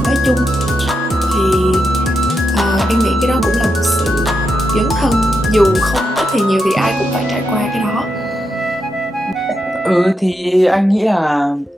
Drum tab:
HH |x--x--x--x--x-x-x-x--x--x-----x--x--x-----x-----|x--x--x--x--x-x-x-x--x--x-----x--x--x-----x-----|x--x--x--x--x-x-x-x--x--x-----x--x--x-----x-----|x--x--x--x--x--x--o--x--x-----x--x--x-----x--x--|
CP |------------------------x-----------------------|------------------------x-----x-----------------|------------------------x-----------------------|------------------------x-----x-----------------|

HH |------------------------------------------------|------------------------------------------------|
CP |------------------------------------------------|------------------------------------------------|